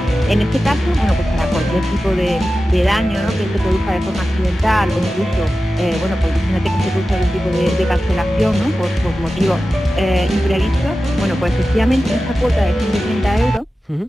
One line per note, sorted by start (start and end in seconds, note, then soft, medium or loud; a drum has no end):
0.07 0.23 B2 medium
0.07 0.20 D3 medium
0.07 0.21 B3 medium
0.07 0.22 D4 medium
0.07 0.26 B4 medium
0.07 kick medium
0.07 snare soft
0.07 ride medium
0.22 0.63 A1 loud
0.22 0.63 A2 medium
0.22 0.63 E3 loud
0.22 0.52 A4 loud
0.22 kick loud
0.22 snare soft
0.22 ride medium
0.52 snare soft
0.52 ride medium
0.65 0.93 C#2 medium
0.65 0.92 A2 medium
0.65 0.92 F#3 loud
0.65 snare loud
0.65 ride medium
0.94 1.08 E2 medium
0.94 1.08 A2 medium
0.94 1.08 F#3 medium
0.94 1.10 G5 medium
0.94 kick medium
0.94 snare soft
0.94 ride medium
1.08 1.37 E1 loud
1.08 1.50 E2 medium
1.08 1.50 B2 medium
1.08 1.25 E5 medium
1.08 kick loud
1.08 snare soft
1.08 ride medium
1.27 1.39 D#5 medium
1.37 1.51 E2 loud
1.37 snare soft
1.37 ride medium
1.41 1.54 D5 medium
1.52 1.93 B1 medium
1.52 1.80 E2 medium
1.52 1.80 C#3 loud
1.52 1.68 C5 medium
1.52 snare loud
1.52 ride medium
1.69 1.97 E4 loud
1.82 1.95 E2 medium
1.82 1.95 C#3 medium
1.82 snare soft
1.82 ride medium
1.95 2.37 A1 medium
1.95 2.37 A2 medium
1.95 2.37 E3 medium
1.95 kick loud
1.95 snare soft
1.95 ride medium
2.26 2.41 G5 medium
2.26 snare soft
2.26 ride medium
2.39 2.68 C#2 medium
2.39 2.66 A2 medium
2.39 2.67 F#3 medium
2.39 2.57 A5 medium
2.39 snare loud
2.39 ride medium
2.57 2.71 G5 medium
2.69 2.83 D2 medium
2.69 2.81 A2 medium
2.69 2.82 F#3 medium
2.69 2.85 E5 medium
2.69 kick medium
2.69 snare soft
2.69 ride medium
2.83 3.25 F#2 medium
2.83 3.24 A2 medium
2.83 3.25 E3 medium
2.83 2.99 C5 medium
2.83 kick loud
2.83 snare soft
2.83 ride medium
2.99 3.13 E5 medium
3.14 3.29 C5 medium
3.14 snare soft
3.14 ride medium
3.27 3.55 G2 medium
3.27 3.54 A2 medium
3.27 3.55 F#3 loud
3.27 3.44 A4 medium
3.27 snare loud
3.27 ride medium
3.44 3.58 G4 medium
3.57 3.71 F#2 medium
3.57 3.70 A2 medium
3.57 3.71 F#3 medium
3.57 4.01 E4 medium
3.57 kick medium
3.57 snare soft
3.57 ride medium
3.71 4.13 E2 medium
3.71 4.13 A2 medium
3.71 4.13 E3 medium
3.71 kick loud
3.71 snare soft
3.71 ride medium
4.01 snare soft
4.01 ride medium
4.14 4.44 C#2 medium
4.14 4.42 A2 medium
4.14 4.43 F#3 medium
4.14 snare loud
4.14 ride medium
4.45 4.59 E2 medium
4.45 4.59 A2 medium
4.45 4.59 F#3 medium
4.45 kick medium
4.45 snare soft
4.45 ride medium
4.59 4.87 F#2 medium
4.59 5.01 A2 medium
4.59 5.01 E3 medium
4.59 5.04 C5 medium
4.59 kick loud
4.59 snare soft
4.59 ride medium
4.89 5.02 A2 medium
4.89 snare soft
4.89 ride medium
5.02 5.44 G2 medium
5.02 5.31 A2 medium
5.02 5.31 F#3 medium
5.02 snare loud
5.02 ride medium
5.07 5.19 E5 medium
5.21 5.34 C5 medium
5.32 5.46 A2 medium
5.32 5.46 F#3 medium
5.32 5.76 E5 medium
5.32 kick medium
5.32 snare soft
5.32 ride medium
5.47 5.88 A1 loud
5.47 5.88 A2 medium
5.47 5.89 E3 medium
5.47 kick loud
5.47 snare soft
5.47 ride medium
5.77 6.20 E5 loud
5.77 snare soft
5.77 ride medium
5.90 6.18 C#2 medium
5.90 6.18 A2 medium
5.90 6.18 F#3 loud
5.90 snare loud
5.90 ride medium
6.21 6.34 D2 medium
6.21 6.34 A2 medium
6.21 6.34 F#3 medium
6.21 kick medium
6.21 snare soft
6.21 ride medium
6.35 6.76 F#2 medium
6.35 6.76 A2 medium
6.35 6.77 E3 medium
6.35 kick loud
6.35 snare soft
6.35 ride medium
6.65 6.81 A5 loud
6.65 snare soft
6.65 ride medium
6.78 7.06 G2 loud
6.78 7.06 A2 medium
6.78 7.06 F#3 medium
6.78 6.96 F#5 medium
6.78 snare loud
6.78 ride medium
6.96 7.09 E5 medium
7.08 7.21 A2 medium
7.08 7.22 F#3 medium
7.08 7.23 F#5 medium
7.08 kick medium
7.08 snare soft
7.08 ride medium
7.22 7.64 E2 medium
7.22 7.64 A2 medium
7.22 7.64 E3 medium
7.22 7.39 E5 loud
7.22 kick loud
7.22 snare soft
7.22 ride medium
7.39 7.52 C#5 medium
7.53 7.66 B4 medium
7.53 snare soft
7.53 ride medium
7.65 7.94 C#2 medium
7.65 7.93 A2 medium
7.65 7.93 F#3 medium
7.65 7.81 C#5 medium
7.65 snare loud
7.65 ride medium
7.82 7.96 B4 medium
7.95 8.09 E2 medium
7.95 8.08 A2 medium
7.95 8.09 F#3 medium
7.95 8.11 A4 medium
7.95 kick medium
7.95 snare soft
7.95 ride medium
8.09 8.37 F#2 medium
8.09 8.51 A2 medium
8.09 8.51 E3 medium
8.09 9.39 C#5 medium
8.09 kick loud
8.09 snare soft
8.09 ride medium
8.37 8.51 A2 medium
8.37 snare soft
8.37 ride medium
8.52 8.94 G2 medium
8.52 8.81 A2 medium
8.52 8.81 F#3 medium
8.52 snare loud
8.52 ride medium
8.83 8.96 A2 medium
8.83 8.97 F#3 medium
8.83 snare soft
8.83 ride medium
8.97 9.39 E1 medium
8.97 9.39 E2 medium
8.97 9.39 B2 medium
8.97 kick loud
8.97 snare soft
8.97 ride medium
9.26 snare soft
9.26 ride medium
9.40 9.69 G#1 medium
9.40 9.69 E2 medium
9.40 9.69 C#3 medium
9.40 snare loud
9.40 ride medium
9.71 9.84 A1 medium
9.71 9.84 E2 medium
9.71 9.84 C#3 medium
9.71 10.15 D5 loud
9.71 kick medium
9.71 snare soft
9.71 ride medium
9.85 10.27 C#2 medium
9.85 10.27 E2 medium
9.85 10.27 B2 medium
9.85 kick loud
9.85 snare soft
9.85 ride medium
10.16 10.59 G4 medium
10.16 snare soft
10.16 ride medium
10.29 10.57 D2 medium
10.29 10.56 E2 medium
10.29 10.56 C#3 medium
10.29 snare loud
10.29 ride medium
10.59 10.73 C#2 medium
10.59 10.72 E2 medium
10.59 10.72 C#3 medium
10.59 10.74 E4 medium
10.59 kick medium
10.59 snare soft
10.59 ride medium
10.73 11.14 B1 medium
10.73 11.14 E2 medium
10.73 11.14 B2 loud
10.73 11.02 D4 medium
10.73 kick loud
10.73 snare soft
10.73 ride medium
11.04 11.17 D4 loud
11.04 snare soft
11.04 ride medium
11.16 11.45 G#1 medium
11.16 11.44 E2 medium
11.16 11.44 C#3 medium
11.16 11.47 C4 medium
11.16 snare loud
11.16 ride medium
11.47 11.60 B1 medium
11.47 11.60 E2 medium
11.47 11.60 C#3 medium
11.47 11.91 B3 loud
11.47 kick medium
11.47 snare soft
11.47 ride medium
11.62 11.89 C#2 medium
11.62 12.03 E2 medium
11.62 12.03 B2 medium
11.62 kick loud
11.62 snare soft
11.62 ride medium
11.91 12.04 E2 medium
11.91 snare soft
11.91 ride medium
12.05 12.49 D2 loud
12.05 12.32 E2 medium
12.05 12.32 C#3 medium
12.05 snare loud
12.05 ride medium
12.10 12.50 E5 medium
12.35 12.48 E2 medium
12.35 12.48 C#3 medium
12.35 kick medium
12.35 snare soft
12.35 ride medium
12.49 12.90 D2 medium
12.49 12.90 D3 medium
12.49 12.90 A3 medium
12.49 12.68 D5 medium
12.49 kick loud
12.49 snare soft
12.49 ride medium
12.68 12.80 B4 medium
12.79 snare soft
12.79 ride medium
12.84 12.95 A4 medium
12.93 13.21 F#2 medium
12.93 13.20 D3 medium
12.93 13.20 B3 loud
12.93 snare loud
12.93 ride medium
12.97 13.24 F#4 loud
13.22 13.36 G2 medium
13.22 13.35 D3 medium
13.22 13.35 B3 medium
13.22 kick medium
13.22 snare soft
13.22 ride medium
13.36 13.57 B2 medium
13.36 13.57 D3 medium
13.36 13.57 A3 medium
13.36 kick loud
13.36 snare soft
13.36 ride loud
13.41 13.56 A5 loud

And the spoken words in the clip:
En este caso, bueno, pues para cualquier tipo de, daño, ¿no? Que se produzca de forma accidental o incluso, eh, bueno, pues imagínate que se produce algún tipo de, cancelación, ¿no? Por, por motivos eh, imprevistos, bueno, pues efectivamente en esa cuota de 130 euros,